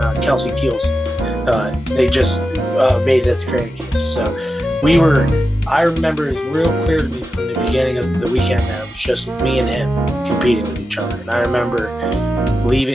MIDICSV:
0, 0, Header, 1, 7, 480
1, 0, Start_track
1, 0, Tempo, 342270
1, 693, Time_signature, 3, 2, 24, 8
1, 17956, End_track
2, 0, Start_track
2, 0, Title_t, "Alto saxophone"
2, 0, Program_c, 0, 65
2, 0, Note_on_c, 0, 73, 87
2, 259, Note_on_c, 0, 72, 85
2, 280, Note_off_c, 0, 73, 0
2, 735, Note_on_c, 0, 73, 96
2, 756, Note_off_c, 0, 72, 0
2, 1018, Note_off_c, 0, 73, 0
2, 1028, Note_on_c, 0, 73, 104
2, 1716, Note_on_c, 0, 71, 86
2, 1737, Note_off_c, 0, 73, 0
2, 1988, Note_off_c, 0, 71, 0
2, 2671, Note_on_c, 0, 73, 94
2, 3174, Note_on_c, 0, 71, 84
2, 3195, Note_off_c, 0, 73, 0
2, 3658, Note_on_c, 0, 72, 87
2, 3679, Note_off_c, 0, 71, 0
2, 3919, Note_off_c, 0, 72, 0
2, 3926, Note_on_c, 0, 72, 101
2, 4621, Note_on_c, 0, 68, 78
2, 4643, Note_off_c, 0, 72, 0
2, 4881, Note_off_c, 0, 68, 0
2, 5536, Note_on_c, 0, 72, 98
2, 6004, Note_on_c, 0, 71, 88
2, 6025, Note_off_c, 0, 72, 0
2, 6496, Note_on_c, 0, 73, 100
2, 6517, Note_off_c, 0, 71, 0
2, 6762, Note_off_c, 0, 73, 0
2, 6770, Note_on_c, 0, 73, 95
2, 7374, Note_off_c, 0, 73, 0
2, 7455, Note_on_c, 0, 70, 98
2, 7625, Note_off_c, 0, 70, 0
2, 8905, Note_on_c, 0, 67, 82
2, 9163, Note_off_c, 0, 67, 0
2, 9182, Note_on_c, 0, 69, 89
2, 9388, Note_on_c, 0, 70, 87
2, 9409, Note_off_c, 0, 69, 0
2, 9840, Note_off_c, 0, 70, 0
2, 10334, Note_on_c, 0, 70, 84
2, 10597, Note_off_c, 0, 70, 0
2, 10621, Note_on_c, 0, 69, 85
2, 10825, Note_on_c, 0, 68, 83
2, 10846, Note_off_c, 0, 69, 0
2, 11583, Note_off_c, 0, 68, 0
2, 17956, End_track
3, 0, Start_track
3, 0, Title_t, "Grand piano"
3, 0, Program_c, 1, 0
3, 212, Note_on_c, 1, 54, 67
3, 220, Note_on_c, 1, 58, 62
3, 229, Note_on_c, 1, 63, 63
3, 230, Note_on_c, 1, 60, 63
3, 230, Note_on_c, 1, 65, 77
3, 693, Note_off_c, 1, 54, 0
3, 697, Note_off_c, 1, 58, 0
3, 701, Note_off_c, 1, 60, 0
3, 701, Note_off_c, 1, 63, 0
3, 701, Note_off_c, 1, 65, 0
3, 1669, Note_on_c, 1, 56, 64
3, 1673, Note_on_c, 1, 58, 55
3, 1673, Note_on_c, 1, 63, 60
3, 1673, Note_on_c, 1, 65, 72
3, 1675, Note_on_c, 1, 59, 64
3, 2123, Note_off_c, 1, 56, 0
3, 2133, Note_off_c, 1, 59, 0
3, 2137, Note_off_c, 1, 65, 0
3, 2143, Note_off_c, 1, 58, 0
3, 2143, Note_off_c, 1, 63, 0
3, 2144, Note_on_c, 1, 56, 52
3, 2146, Note_on_c, 1, 62, 43
3, 2154, Note_on_c, 1, 59, 51
3, 2156, Note_on_c, 1, 64, 54
3, 2158, Note_on_c, 1, 65, 63
3, 2412, Note_off_c, 1, 56, 0
3, 2413, Note_off_c, 1, 62, 0
3, 2417, Note_off_c, 1, 59, 0
3, 2418, Note_off_c, 1, 64, 0
3, 2419, Note_off_c, 1, 65, 0
3, 3114, Note_on_c, 1, 62, 59
3, 3115, Note_on_c, 1, 56, 62
3, 3118, Note_on_c, 1, 59, 64
3, 3119, Note_on_c, 1, 64, 65
3, 3130, Note_on_c, 1, 65, 75
3, 3377, Note_off_c, 1, 62, 0
3, 3378, Note_off_c, 1, 56, 0
3, 3379, Note_off_c, 1, 59, 0
3, 3379, Note_off_c, 1, 64, 0
3, 3385, Note_off_c, 1, 65, 0
3, 3601, Note_on_c, 1, 54, 60
3, 3607, Note_on_c, 1, 60, 57
3, 3609, Note_on_c, 1, 58, 59
3, 3617, Note_on_c, 1, 63, 56
3, 3620, Note_on_c, 1, 65, 69
3, 3860, Note_off_c, 1, 54, 0
3, 3864, Note_off_c, 1, 58, 0
3, 3864, Note_off_c, 1, 60, 0
3, 3869, Note_off_c, 1, 63, 0
3, 3870, Note_off_c, 1, 65, 0
3, 4861, Note_on_c, 1, 58, 61
3, 4867, Note_on_c, 1, 55, 69
3, 4870, Note_on_c, 1, 60, 56
3, 4871, Note_on_c, 1, 70, 75
3, 4872, Note_on_c, 1, 63, 57
3, 5007, Note_off_c, 1, 58, 0
3, 5011, Note_off_c, 1, 55, 0
3, 5012, Note_off_c, 1, 60, 0
3, 5012, Note_off_c, 1, 70, 0
3, 5013, Note_off_c, 1, 63, 0
3, 5827, Note_on_c, 1, 53, 81
3, 5836, Note_on_c, 1, 57, 69
3, 5840, Note_on_c, 1, 63, 69
3, 5840, Note_on_c, 1, 68, 77
3, 5841, Note_on_c, 1, 61, 74
3, 5970, Note_off_c, 1, 53, 0
3, 5975, Note_off_c, 1, 57, 0
3, 5977, Note_off_c, 1, 61, 0
3, 5977, Note_off_c, 1, 63, 0
3, 5977, Note_off_c, 1, 68, 0
3, 6770, Note_on_c, 1, 58, 62
3, 6776, Note_on_c, 1, 53, 70
3, 6779, Note_on_c, 1, 61, 57
3, 6781, Note_on_c, 1, 60, 65
3, 6784, Note_on_c, 1, 68, 75
3, 6922, Note_off_c, 1, 58, 0
3, 6925, Note_off_c, 1, 53, 0
3, 6926, Note_off_c, 1, 61, 0
3, 6927, Note_off_c, 1, 60, 0
3, 6929, Note_off_c, 1, 68, 0
3, 7243, Note_on_c, 1, 53, 77
3, 7246, Note_on_c, 1, 58, 82
3, 7247, Note_on_c, 1, 60, 71
3, 7252, Note_on_c, 1, 61, 76
3, 7254, Note_on_c, 1, 63, 92
3, 7398, Note_off_c, 1, 53, 0
3, 7400, Note_off_c, 1, 58, 0
3, 7400, Note_off_c, 1, 60, 0
3, 7403, Note_off_c, 1, 61, 0
3, 7404, Note_off_c, 1, 63, 0
3, 9314, Note_on_c, 1, 54, 82
3, 9317, Note_on_c, 1, 58, 68
3, 9321, Note_on_c, 1, 63, 72
3, 9325, Note_on_c, 1, 60, 71
3, 9326, Note_on_c, 1, 65, 82
3, 9597, Note_off_c, 1, 54, 0
3, 9599, Note_off_c, 1, 58, 0
3, 9601, Note_off_c, 1, 63, 0
3, 9603, Note_off_c, 1, 60, 0
3, 9603, Note_off_c, 1, 65, 0
3, 10592, Note_on_c, 1, 58, 76
3, 10596, Note_on_c, 1, 60, 71
3, 10598, Note_on_c, 1, 54, 79
3, 10599, Note_on_c, 1, 65, 96
3, 10609, Note_on_c, 1, 63, 73
3, 10753, Note_off_c, 1, 58, 0
3, 10754, Note_off_c, 1, 60, 0
3, 10756, Note_off_c, 1, 54, 0
3, 10756, Note_off_c, 1, 65, 0
3, 10761, Note_off_c, 1, 63, 0
3, 11745, Note_on_c, 1, 54, 67
3, 11749, Note_on_c, 1, 60, 69
3, 11750, Note_on_c, 1, 58, 72
3, 11755, Note_on_c, 1, 63, 61
3, 11755, Note_on_c, 1, 65, 77
3, 12219, Note_off_c, 1, 54, 0
3, 12221, Note_off_c, 1, 58, 0
3, 12221, Note_off_c, 1, 60, 0
3, 12224, Note_off_c, 1, 63, 0
3, 12224, Note_off_c, 1, 65, 0
3, 13179, Note_on_c, 1, 54, 71
3, 13182, Note_on_c, 1, 58, 72
3, 13184, Note_on_c, 1, 65, 90
3, 13191, Note_on_c, 1, 60, 67
3, 13195, Note_on_c, 1, 63, 70
3, 13656, Note_off_c, 1, 54, 0
3, 13658, Note_off_c, 1, 58, 0
3, 13659, Note_off_c, 1, 65, 0
3, 13662, Note_off_c, 1, 60, 0
3, 13664, Note_off_c, 1, 63, 0
3, 13973, Note_on_c, 1, 56, 66
3, 13976, Note_on_c, 1, 58, 61
3, 13979, Note_on_c, 1, 59, 58
3, 13984, Note_on_c, 1, 63, 58
3, 13987, Note_on_c, 1, 65, 69
3, 14123, Note_off_c, 1, 56, 0
3, 14125, Note_off_c, 1, 58, 0
3, 14127, Note_off_c, 1, 59, 0
3, 14129, Note_off_c, 1, 63, 0
3, 14131, Note_off_c, 1, 65, 0
3, 14447, Note_on_c, 1, 58, 77
3, 14449, Note_on_c, 1, 56, 89
3, 14453, Note_on_c, 1, 63, 72
3, 14454, Note_on_c, 1, 59, 71
3, 14459, Note_on_c, 1, 68, 91
3, 15063, Note_off_c, 1, 58, 0
3, 15064, Note_off_c, 1, 56, 0
3, 15066, Note_off_c, 1, 59, 0
3, 15066, Note_off_c, 1, 63, 0
3, 15069, Note_off_c, 1, 68, 0
3, 15418, Note_on_c, 1, 54, 59
3, 15426, Note_on_c, 1, 58, 60
3, 15426, Note_on_c, 1, 60, 64
3, 15430, Note_on_c, 1, 65, 73
3, 15432, Note_on_c, 1, 63, 59
3, 15566, Note_off_c, 1, 54, 0
3, 15570, Note_off_c, 1, 58, 0
3, 15570, Note_off_c, 1, 60, 0
3, 15572, Note_off_c, 1, 65, 0
3, 15573, Note_off_c, 1, 63, 0
3, 16855, Note_on_c, 1, 61, 74
3, 16860, Note_on_c, 1, 54, 70
3, 16861, Note_on_c, 1, 65, 71
3, 16862, Note_on_c, 1, 58, 66
3, 16865, Note_on_c, 1, 63, 67
3, 17005, Note_off_c, 1, 61, 0
3, 17007, Note_off_c, 1, 54, 0
3, 17008, Note_off_c, 1, 58, 0
3, 17008, Note_off_c, 1, 65, 0
3, 17009, Note_off_c, 1, 63, 0
3, 17334, Note_on_c, 1, 54, 73
3, 17349, Note_on_c, 1, 60, 65
3, 17350, Note_on_c, 1, 58, 69
3, 17350, Note_on_c, 1, 63, 63
3, 17350, Note_on_c, 1, 65, 75
3, 17946, Note_off_c, 1, 54, 0
3, 17954, Note_off_c, 1, 58, 0
3, 17954, Note_off_c, 1, 60, 0
3, 17954, Note_off_c, 1, 63, 0
3, 17954, Note_off_c, 1, 65, 0
3, 17956, End_track
4, 0, Start_track
4, 0, Title_t, "Trombone"
4, 0, Program_c, 2, 57
4, 13003, Note_on_c, 2, 58, 69
4, 13682, Note_on_c, 2, 56, 76
4, 13703, Note_off_c, 2, 58, 0
4, 14156, Note_on_c, 2, 61, 87
4, 14177, Note_off_c, 2, 56, 0
4, 14625, Note_off_c, 2, 61, 0
4, 15879, Note_on_c, 2, 60, 79
4, 16563, Note_on_c, 2, 58, 84
4, 16584, Note_off_c, 2, 60, 0
4, 17022, Note_on_c, 2, 63, 104
4, 17043, Note_off_c, 2, 58, 0
4, 17497, Note_off_c, 2, 63, 0
4, 17956, End_track
5, 0, Start_track
5, 0, Title_t, "Upright bass"
5, 0, Program_c, 3, 32
5, 0, Note_on_c, 3, 37, 100
5, 196, Note_off_c, 3, 37, 0
5, 203, Note_on_c, 3, 36, 94
5, 674, Note_off_c, 3, 36, 0
5, 684, Note_on_c, 3, 37, 78
5, 971, Note_off_c, 3, 37, 0
5, 1165, Note_on_c, 3, 39, 88
5, 1634, Note_off_c, 3, 39, 0
5, 1653, Note_on_c, 3, 34, 91
5, 2115, Note_off_c, 3, 34, 0
5, 2124, Note_on_c, 3, 38, 75
5, 2594, Note_off_c, 3, 38, 0
5, 2612, Note_on_c, 3, 40, 100
5, 3078, Note_off_c, 3, 40, 0
5, 3090, Note_on_c, 3, 41, 98
5, 3557, Note_off_c, 3, 41, 0
5, 3573, Note_on_c, 3, 44, 85
5, 4038, Note_off_c, 3, 44, 0
5, 4055, Note_on_c, 3, 42, 100
5, 4519, Note_off_c, 3, 42, 0
5, 4535, Note_on_c, 3, 41, 88
5, 5000, Note_off_c, 3, 41, 0
5, 5019, Note_on_c, 3, 36, 80
5, 5482, Note_off_c, 3, 36, 0
5, 5491, Note_on_c, 3, 39, 100
5, 5957, Note_off_c, 3, 39, 0
5, 5967, Note_on_c, 3, 41, 90
5, 6436, Note_off_c, 3, 41, 0
5, 6451, Note_on_c, 3, 34, 71
5, 6600, Note_on_c, 3, 32, 65
5, 6621, Note_off_c, 3, 34, 0
5, 6763, Note_off_c, 3, 32, 0
5, 6771, Note_on_c, 3, 29, 69
5, 6914, Note_off_c, 3, 29, 0
5, 6922, Note_on_c, 3, 37, 104
5, 7393, Note_off_c, 3, 37, 0
5, 7406, Note_on_c, 3, 32, 93
5, 7875, Note_off_c, 3, 32, 0
5, 7881, Note_on_c, 3, 34, 74
5, 8353, Note_off_c, 3, 34, 0
5, 8358, Note_on_c, 3, 39, 103
5, 8831, Note_off_c, 3, 39, 0
5, 8837, Note_on_c, 3, 43, 88
5, 9310, Note_off_c, 3, 43, 0
5, 9321, Note_on_c, 3, 44, 81
5, 9792, Note_off_c, 3, 44, 0
5, 9801, Note_on_c, 3, 39, 94
5, 10089, Note_off_c, 3, 39, 0
5, 10286, Note_on_c, 3, 42, 102
5, 10755, Note_off_c, 3, 42, 0
5, 10762, Note_on_c, 3, 39, 89
5, 11233, Note_off_c, 3, 39, 0
5, 11242, Note_on_c, 3, 41, 94
5, 11530, Note_off_c, 3, 41, 0
5, 11740, Note_on_c, 3, 42, 95
5, 12202, Note_off_c, 3, 42, 0
5, 12209, Note_on_c, 3, 32, 72
5, 12493, Note_off_c, 3, 32, 0
5, 12696, Note_on_c, 3, 34, 93
5, 13160, Note_off_c, 3, 34, 0
5, 13177, Note_on_c, 3, 36, 76
5, 13641, Note_off_c, 3, 36, 0
5, 13657, Note_on_c, 3, 37, 82
5, 14121, Note_off_c, 3, 37, 0
5, 14133, Note_on_c, 3, 41, 96
5, 14599, Note_off_c, 3, 41, 0
5, 14616, Note_on_c, 3, 39, 86
5, 15081, Note_off_c, 3, 39, 0
5, 15087, Note_on_c, 3, 44, 83
5, 15556, Note_off_c, 3, 44, 0
5, 15573, Note_on_c, 3, 42, 98
5, 16039, Note_off_c, 3, 42, 0
5, 16055, Note_on_c, 3, 41, 84
5, 16210, Note_off_c, 3, 41, 0
5, 16210, Note_on_c, 3, 39, 58
5, 16356, Note_off_c, 3, 39, 0
5, 16365, Note_on_c, 3, 36, 58
5, 16514, Note_off_c, 3, 36, 0
5, 16522, Note_on_c, 3, 39, 79
5, 16993, Note_off_c, 3, 39, 0
5, 17003, Note_on_c, 3, 34, 95
5, 17473, Note_off_c, 3, 34, 0
5, 17480, Note_on_c, 3, 32, 96
5, 17952, Note_off_c, 3, 32, 0
5, 17956, End_track
6, 0, Start_track
6, 0, Title_t, "Muted upright bass strokes"
6, 1010, Note_on_c, 9, 29, 40
6, 1150, Note_off_c, 9, 29, 0
6, 10112, Note_on_c, 9, 29, 42
6, 10252, Note_off_c, 9, 29, 0
6, 11548, Note_on_c, 9, 29, 38
6, 11688, Note_off_c, 9, 29, 0
6, 12542, Note_on_c, 9, 29, 37
6, 12682, Note_off_c, 9, 29, 0
6, 17956, End_track
7, 0, Start_track
7, 0, Title_t, "Drums"
7, 31, Note_on_c, 9, 51, 50
7, 172, Note_off_c, 9, 51, 0
7, 208, Note_on_c, 9, 36, 19
7, 215, Note_on_c, 9, 51, 54
7, 349, Note_off_c, 9, 36, 0
7, 355, Note_off_c, 9, 51, 0
7, 681, Note_on_c, 9, 51, 64
7, 688, Note_on_c, 9, 36, 19
7, 821, Note_off_c, 9, 51, 0
7, 829, Note_off_c, 9, 36, 0
7, 990, Note_on_c, 9, 51, 42
7, 1130, Note_off_c, 9, 51, 0
7, 1174, Note_on_c, 9, 36, 19
7, 1176, Note_on_c, 9, 44, 57
7, 1176, Note_on_c, 9, 51, 68
7, 1314, Note_off_c, 9, 36, 0
7, 1317, Note_off_c, 9, 44, 0
7, 1317, Note_off_c, 9, 51, 0
7, 1477, Note_on_c, 9, 51, 44
7, 1484, Note_on_c, 9, 38, 40
7, 1618, Note_off_c, 9, 51, 0
7, 1625, Note_off_c, 9, 38, 0
7, 1656, Note_on_c, 9, 36, 24
7, 1659, Note_on_c, 9, 51, 55
7, 1796, Note_off_c, 9, 36, 0
7, 1800, Note_off_c, 9, 51, 0
7, 2137, Note_on_c, 9, 36, 28
7, 2137, Note_on_c, 9, 51, 55
7, 2277, Note_off_c, 9, 36, 0
7, 2277, Note_off_c, 9, 51, 0
7, 2438, Note_on_c, 9, 36, 48
7, 2578, Note_off_c, 9, 36, 0
7, 2610, Note_on_c, 9, 44, 61
7, 2610, Note_on_c, 9, 51, 72
7, 2616, Note_on_c, 9, 36, 22
7, 2751, Note_off_c, 9, 44, 0
7, 2751, Note_off_c, 9, 51, 0
7, 2756, Note_off_c, 9, 36, 0
7, 2919, Note_on_c, 9, 51, 47
7, 2920, Note_on_c, 9, 36, 65
7, 3059, Note_off_c, 9, 51, 0
7, 3060, Note_off_c, 9, 36, 0
7, 3096, Note_on_c, 9, 51, 71
7, 3097, Note_on_c, 9, 36, 20
7, 3236, Note_off_c, 9, 51, 0
7, 3238, Note_off_c, 9, 36, 0
7, 3574, Note_on_c, 9, 51, 59
7, 3579, Note_on_c, 9, 36, 23
7, 3714, Note_off_c, 9, 51, 0
7, 3719, Note_off_c, 9, 36, 0
7, 4047, Note_on_c, 9, 44, 61
7, 4047, Note_on_c, 9, 51, 70
7, 4058, Note_on_c, 9, 36, 21
7, 4187, Note_off_c, 9, 44, 0
7, 4187, Note_off_c, 9, 51, 0
7, 4198, Note_off_c, 9, 36, 0
7, 4352, Note_on_c, 9, 51, 47
7, 4492, Note_off_c, 9, 51, 0
7, 4536, Note_on_c, 9, 51, 66
7, 4539, Note_on_c, 9, 36, 21
7, 4676, Note_off_c, 9, 51, 0
7, 4679, Note_off_c, 9, 36, 0
7, 5017, Note_on_c, 9, 51, 63
7, 5019, Note_on_c, 9, 36, 22
7, 5157, Note_off_c, 9, 51, 0
7, 5159, Note_off_c, 9, 36, 0
7, 5323, Note_on_c, 9, 38, 55
7, 5464, Note_off_c, 9, 38, 0
7, 5492, Note_on_c, 9, 44, 61
7, 5492, Note_on_c, 9, 51, 67
7, 5497, Note_on_c, 9, 36, 21
7, 5632, Note_off_c, 9, 44, 0
7, 5632, Note_off_c, 9, 51, 0
7, 5637, Note_off_c, 9, 36, 0
7, 5965, Note_on_c, 9, 51, 63
7, 5974, Note_on_c, 9, 36, 22
7, 6105, Note_off_c, 9, 51, 0
7, 6114, Note_off_c, 9, 36, 0
7, 6442, Note_on_c, 9, 51, 61
7, 6452, Note_on_c, 9, 36, 19
7, 6582, Note_off_c, 9, 51, 0
7, 6592, Note_off_c, 9, 36, 0
7, 6914, Note_on_c, 9, 44, 57
7, 6914, Note_on_c, 9, 51, 72
7, 6928, Note_on_c, 9, 36, 24
7, 7055, Note_off_c, 9, 44, 0
7, 7055, Note_off_c, 9, 51, 0
7, 7068, Note_off_c, 9, 36, 0
7, 7223, Note_on_c, 9, 51, 45
7, 7363, Note_off_c, 9, 51, 0
7, 7404, Note_on_c, 9, 51, 63
7, 7409, Note_on_c, 9, 36, 21
7, 7544, Note_off_c, 9, 51, 0
7, 7549, Note_off_c, 9, 36, 0
7, 7883, Note_on_c, 9, 51, 63
7, 7887, Note_on_c, 9, 36, 21
7, 8023, Note_off_c, 9, 51, 0
7, 8028, Note_off_c, 9, 36, 0
7, 8053, Note_on_c, 9, 38, 29
7, 8193, Note_off_c, 9, 38, 0
7, 8199, Note_on_c, 9, 38, 38
7, 8340, Note_off_c, 9, 38, 0
7, 8359, Note_on_c, 9, 44, 67
7, 8359, Note_on_c, 9, 51, 69
7, 8364, Note_on_c, 9, 36, 22
7, 8500, Note_off_c, 9, 44, 0
7, 8500, Note_off_c, 9, 51, 0
7, 8505, Note_off_c, 9, 36, 0
7, 8652, Note_on_c, 9, 51, 65
7, 8792, Note_off_c, 9, 51, 0
7, 8841, Note_on_c, 9, 36, 23
7, 8981, Note_off_c, 9, 36, 0
7, 9150, Note_on_c, 9, 38, 36
7, 9290, Note_off_c, 9, 38, 0
7, 9317, Note_on_c, 9, 51, 66
7, 9320, Note_on_c, 9, 36, 25
7, 9457, Note_off_c, 9, 51, 0
7, 9460, Note_off_c, 9, 36, 0
7, 9626, Note_on_c, 9, 36, 57
7, 9766, Note_off_c, 9, 36, 0
7, 9796, Note_on_c, 9, 44, 60
7, 9796, Note_on_c, 9, 51, 63
7, 9801, Note_on_c, 9, 36, 25
7, 9936, Note_off_c, 9, 44, 0
7, 9936, Note_off_c, 9, 51, 0
7, 9941, Note_off_c, 9, 36, 0
7, 9968, Note_on_c, 9, 38, 28
7, 10108, Note_off_c, 9, 38, 0
7, 10123, Note_on_c, 9, 38, 50
7, 10263, Note_off_c, 9, 38, 0
7, 10281, Note_on_c, 9, 51, 64
7, 10285, Note_on_c, 9, 36, 21
7, 10421, Note_off_c, 9, 51, 0
7, 10425, Note_off_c, 9, 36, 0
7, 10580, Note_on_c, 9, 51, 46
7, 10721, Note_off_c, 9, 51, 0
7, 10756, Note_on_c, 9, 51, 61
7, 10765, Note_on_c, 9, 36, 22
7, 10897, Note_off_c, 9, 51, 0
7, 10905, Note_off_c, 9, 36, 0
7, 11245, Note_on_c, 9, 44, 65
7, 11252, Note_on_c, 9, 48, 51
7, 11386, Note_off_c, 9, 44, 0
7, 11393, Note_off_c, 9, 48, 0
7, 11419, Note_on_c, 9, 47, 71
7, 11559, Note_off_c, 9, 47, 0
7, 11568, Note_on_c, 9, 38, 88
7, 11709, Note_off_c, 9, 38, 0
7, 11738, Note_on_c, 9, 38, 52
7, 11878, Note_off_c, 9, 38, 0
7, 12035, Note_on_c, 9, 36, 72
7, 12036, Note_on_c, 9, 49, 83
7, 12176, Note_off_c, 9, 36, 0
7, 12177, Note_off_c, 9, 49, 0
7, 12212, Note_on_c, 9, 36, 23
7, 12352, Note_off_c, 9, 36, 0
7, 12686, Note_on_c, 9, 44, 50
7, 12686, Note_on_c, 9, 51, 69
7, 12697, Note_on_c, 9, 36, 25
7, 12826, Note_off_c, 9, 44, 0
7, 12826, Note_off_c, 9, 51, 0
7, 12838, Note_off_c, 9, 36, 0
7, 13168, Note_on_c, 9, 51, 58
7, 13177, Note_on_c, 9, 36, 21
7, 13308, Note_off_c, 9, 51, 0
7, 13317, Note_off_c, 9, 36, 0
7, 13472, Note_on_c, 9, 38, 59
7, 13613, Note_off_c, 9, 38, 0
7, 13646, Note_on_c, 9, 51, 67
7, 13655, Note_on_c, 9, 36, 23
7, 13787, Note_off_c, 9, 51, 0
7, 13795, Note_off_c, 9, 36, 0
7, 14126, Note_on_c, 9, 44, 51
7, 14126, Note_on_c, 9, 51, 65
7, 14137, Note_on_c, 9, 36, 20
7, 14266, Note_off_c, 9, 44, 0
7, 14266, Note_off_c, 9, 51, 0
7, 14278, Note_off_c, 9, 36, 0
7, 14437, Note_on_c, 9, 38, 56
7, 14578, Note_off_c, 9, 38, 0
7, 14614, Note_on_c, 9, 51, 56
7, 14619, Note_on_c, 9, 36, 19
7, 14754, Note_off_c, 9, 51, 0
7, 14759, Note_off_c, 9, 36, 0
7, 14916, Note_on_c, 9, 38, 48
7, 15056, Note_off_c, 9, 38, 0
7, 15083, Note_on_c, 9, 51, 62
7, 15092, Note_on_c, 9, 36, 27
7, 15224, Note_off_c, 9, 51, 0
7, 15232, Note_off_c, 9, 36, 0
7, 15403, Note_on_c, 9, 38, 42
7, 15543, Note_off_c, 9, 38, 0
7, 15570, Note_on_c, 9, 44, 60
7, 15570, Note_on_c, 9, 51, 59
7, 15573, Note_on_c, 9, 36, 17
7, 15710, Note_off_c, 9, 44, 0
7, 15710, Note_off_c, 9, 51, 0
7, 15713, Note_off_c, 9, 36, 0
7, 15866, Note_on_c, 9, 51, 52
7, 16006, Note_off_c, 9, 51, 0
7, 16048, Note_on_c, 9, 51, 57
7, 16052, Note_on_c, 9, 36, 21
7, 16188, Note_off_c, 9, 51, 0
7, 16192, Note_off_c, 9, 36, 0
7, 16515, Note_on_c, 9, 51, 63
7, 16527, Note_on_c, 9, 36, 23
7, 16655, Note_off_c, 9, 51, 0
7, 16667, Note_off_c, 9, 36, 0
7, 16995, Note_on_c, 9, 51, 67
7, 17002, Note_on_c, 9, 36, 18
7, 17136, Note_off_c, 9, 51, 0
7, 17143, Note_off_c, 9, 36, 0
7, 17480, Note_on_c, 9, 44, 63
7, 17480, Note_on_c, 9, 51, 66
7, 17486, Note_on_c, 9, 36, 24
7, 17620, Note_off_c, 9, 44, 0
7, 17620, Note_off_c, 9, 51, 0
7, 17627, Note_off_c, 9, 36, 0
7, 17792, Note_on_c, 9, 51, 41
7, 17932, Note_off_c, 9, 51, 0
7, 17956, End_track
0, 0, End_of_file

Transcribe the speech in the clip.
uh, Kelsey Keel's team. Uh, they just uh, made it at the Granite Games. So we were, I remember it was real clear to me from the beginning of the weekend that it was just me and him competing with each other. And I remember leaving.